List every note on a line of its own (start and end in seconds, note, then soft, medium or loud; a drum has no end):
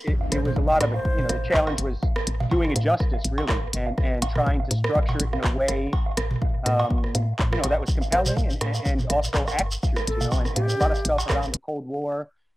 0.07 kick loud
0.07 impact medium
0.21 low woodblock soft
0.32 0.50 A1 medium
0.32 0.40 C5 medium
0.32 cross-stick soft
0.32 closed hi-hat medium
0.45 0.52 C5 medium
0.45 mid tom medium
0.56 kick loud
0.56 low woodblock soft
0.81 0.99 A2 medium
0.81 cross-stick medium
0.81 closed hi-hat medium
0.81 cowbell medium
0.94 1.62 C5 loud
0.94 low woodblock soft
1.05 kick loud
1.18 mid tom medium
1.29 1.48 A1 loud
1.29 cross-stick soft
1.29 closed hi-hat medium
1.29 low woodblock soft
1.54 1.72 A1 loud
1.54 kick loud
1.54 clap loud
1.67 cross-stick soft
1.67 cowbell medium
1.67 low woodblock soft
1.78 1.96 G1 medium
1.78 closed hi-hat medium
2.03 kick loud
2.03 low woodblock soft
2.16 cross-stick medium
2.27 2.45 A1 loud
2.27 closed hi-hat loud
2.40 mid tom medium
2.40 low woodblock soft
2.51 kick loud
2.51 cowbell medium
2.65 cross-stick soft
2.76 2.94 A2 medium
2.76 closed hi-hat loud
2.76 low woodblock soft
3.00 kick loud
3.00 cross-stick soft
3.14 low woodblock soft
3.25 3.43 A1 loud
3.25 closed hi-hat loud
3.38 cowbell medium
3.49 3.67 A1 loud
3.49 kick loud
3.49 cross-stick medium
3.49 clap loud
3.49 low woodblock soft
3.73 3.92 G1 medium
3.73 closed hi-hat loud
3.87 low woodblock soft
3.98 kick loud
3.98 cross-stick soft
4.22 4.40 A1 loud
4.22 closed hi-hat loud
4.22 cowbell medium
4.22 low woodblock soft
4.35 cross-stick soft
4.35 mid tom medium
4.46 kick loud
4.60 low woodblock soft
4.71 4.89 A2 medium
4.71 closed hi-hat loud
4.84 cross-stick medium
4.95 kick loud
4.95 low woodblock soft
5.09 mid tom medium
5.09 cowbell medium
5.20 5.38 A1 loud
5.20 closed hi-hat loud
5.33 cross-stick soft
5.33 low woodblock soft
5.44 5.62 A1 loud
5.44 kick loud
5.44 clap loud
5.68 5.87 G1 medium
5.68 cross-stick soft
5.68 closed hi-hat loud
5.68 low woodblock soft
5.93 kick loud
5.93 cowbell medium
6.06 low woodblock soft
6.17 6.35 A1 loud
6.17 cross-stick medium
6.17 closed hi-hat loud
6.31 mid tom medium
6.42 kick loud
6.42 low woodblock soft
6.66 6.84 A2 medium
6.66 cross-stick soft
6.66 closed hi-hat loud
6.79 cowbell medium
6.79 low woodblock soft
6.90 kick loud
7.04 cross-stick soft
7.15 7.33 A2 medium
7.15 closed hi-hat loud
7.15 low woodblock soft
7.39 7.57 A2 loud
7.39 kick loud
7.39 clap loud
7.53 cross-stick medium
7.53 low woodblock soft
7.64 7.82 A1 loud
7.64 closed hi-hat loud
7.64 cowbell medium
7.87 kick loud
7.87 shekere medium
8.01 low woodblock soft
8.01 shekere soft
8.12 8.31 A1 loud
8.12 8.21 C5 medium
8.12 cross-stick soft
8.12 closed hi-hat medium
8.26 8.33 C5 medium
8.26 mid tom medium
8.26 shekere medium
8.37 kick loud
8.37 low woodblock soft
8.37 shekere medium
8.50 shekere soft
8.61 8.79 A2 medium
8.61 cross-stick medium
8.61 closed hi-hat medium
8.61 cowbell medium
8.74 low woodblock soft
8.74 shekere medium
8.85 kick loud
8.85 shekere medium
8.99 mid tom medium
8.99 shekere soft
9.10 9.28 A1 loud
9.10 cross-stick soft
9.10 closed hi-hat medium
9.10 low woodblock soft
9.24 shekere medium
9.34 9.53 A1 loud
9.34 kick loud
9.34 clap loud
9.34 shekere medium
9.48 cross-stick soft
9.48 cowbell medium
9.48 low woodblock soft
9.48 shekere soft
9.59 9.77 G1 medium
9.59 closed hi-hat medium
9.71 shekere medium
9.83 kick loud
9.83 low woodblock soft
9.83 shekere medium
9.96 cross-stick medium
9.96 shekere soft
10.07 10.26 A1 loud
10.07 10.27 A4 medium
10.07 closed hi-hat medium
10.21 mid tom medium
10.21 low woodblock soft
10.21 shekere medium
10.32 kick loud
10.32 cowbell medium
10.32 shekere medium
10.45 cross-stick soft
10.45 shekere soft
10.56 10.74 A2 medium
10.56 11.05 G4 loud
10.56 closed hi-hat medium
10.56 low woodblock soft
10.69 shekere medium
10.81 kick loud
10.81 cross-stick soft
10.81 shekere medium
10.94 low woodblock soft
10.94 shekere soft
11.05 11.23 A1 loud
11.05 closed hi-hat medium
11.18 cowbell medium
11.18 shekere medium
11.29 11.48 A1 loud
11.29 kick loud
11.29 cross-stick medium
11.29 clap loud
11.29 low woodblock soft
11.29 shekere medium
11.43 shekere soft
11.54 11.57 G1 medium
11.54 closed hi-hat medium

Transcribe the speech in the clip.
it, it was a lot of a you know the challenge was doing it justice really, and and trying to structure it in a way, um, you know, that was compelling and and also accurate, you know, and, and a lot of stuff around the Cold War,